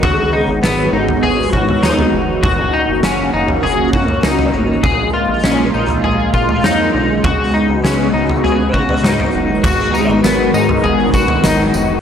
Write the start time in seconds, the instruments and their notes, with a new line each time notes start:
Already playing: analog synth pad D#3
0.03 analog synth bass G#1, analog synth pad G#3 B3 F#4, clean electric guitar F#4, vibraphone G#4, kick, floor tom
0.25 vibraphone B4
0.33 clean electric guitar D#4
0.44 vibraphone C#5
0.48 analog synth bass G#1
0.63 analog synth bass G#1, clean electric guitar B3, snare
0.92 analog synth bass G#1, clean electric guitar D#4
1.09 floor tom
1.23 analog synth bass G#1, clean electric guitar G#4, vibraphone B4, floor tom
1.52 analog synth bass G#2, clean electric guitar F#4, vibraphone C#5, kick
1.69 floor tom
1.83 analog synth bass D#2, clean electric guitar D#4, snare
1.99 floor tom
2.14 analog synth bass F1
2.43 analog synth bass F#1, analog synth pad A#3 C#4, clean electric guitar F#4, kick, floor tom
2.73 clean electric guitar D#4
2.89 analog synth bass F#1
3.03 analog synth bass F#1, clean electric guitar C#4, snare
3.33 analog synth bass F#1, clean electric guitar D#4
3.48 floor tom
3.63 analog synth bass F#1, clean electric guitar G#4, floor tom
3.93 analog synth bass F#2, clean electric guitar F#4, kick
4.08 floor tom
4.23 analog synth bass C#2, clean electric guitar D#4, snare
4.39 floor tom
4.54 analog synth bass G#1
4.83 analog synth bass A#1, analog synth pad G#3 A#3 F4, clean electric guitar G#4, kick, floor tom
5.13 clean electric guitar F4, vibraphone D#5
5.29 analog synth bass A#1
5.44 analog synth bass A#1, clean electric guitar C#4, snare
5.74 analog synth bass A#1, clean electric guitar D#4
5.88 floor tom
6.04 analog synth bass A#1, clean electric guitar G#4, floor tom
6.34 analog synth bass A#2, clean electric guitar F4, kick
6.49 floor tom
6.63 analog synth bass F2, clean electric guitar D#4, snare
6.94 analog synth bass B1
7.24 analog synth bass C#2, analog synth pad C#3 B3 F#4, clean electric guitar F#4, kick, floor tom
7.54 clean electric guitar D#4
7.69 analog synth bass C#2
7.84 analog synth bass C#2, clean electric guitar C#4, snare
8.13 analog synth bass C#2, clean electric guitar D#4
8.29 floor tom
8.44 analog synth bass C#2, clean electric guitar G#4, floor tom
8.74 analog synth bass C#3, clean electric guitar F#4, kick
8.89 floor tom
9.03 analog synth bass G#2, clean electric guitar D#4, snare
9.20 floor tom
9.34 analog synth bass F#1
9.63 analog synth bass G#1, analog synth pad D#3 G#3 B3 F#4, clean electric guitar F#4, kick, floor tom, crash, tambourine
9.93 clean electric guitar D#4, tambourine
10.09 analog synth bass G#1
10.24 analog synth bass G#1, clean electric guitar B3, vibraphone A#4, snare, tambourine
10.54 analog synth bass G#2, clean electric guitar D#4, tambourine
10.69 floor tom
10.84 analog synth bass G#1, clean electric guitar G#4, floor tom
11.14 analog synth bass B1, clean electric guitar F#4, kick, tambourine
11.28 floor tom
11.44 analog synth bass G#1, clean electric guitar D#4, snare, tambourine
11.74 analog synth bass F1, tambourine